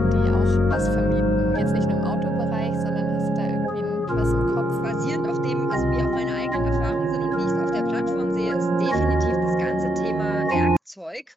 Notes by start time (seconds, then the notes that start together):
Already playing: F#1 F#2 F#3 A#3 F#4 A#4
0.72 G#1 G#2 F#3 G#3 D#4 C5
1.56 C#3 F3 G#3 C#4 C#5
3.69 G#4
4.09 A#1 A#2 C#4 F4 A#4
4.50 C3
4.91 D#3
5.32 C#3
5.73 C2 C3 C4 F4 D#5
6.14 C4
6.54 A#1 A#2 C#4 F4 C#5
6.94 D#3
7.33 F#3 A#4
7.73 A#3
8.12 F#3
8.52 F3 C#5
8.91 D#2 D#3 C#4 F#4 D#5
9.31 F3
9.71 F#3
10.11 D#3
10.51 F2 F3 D4 F4 G#5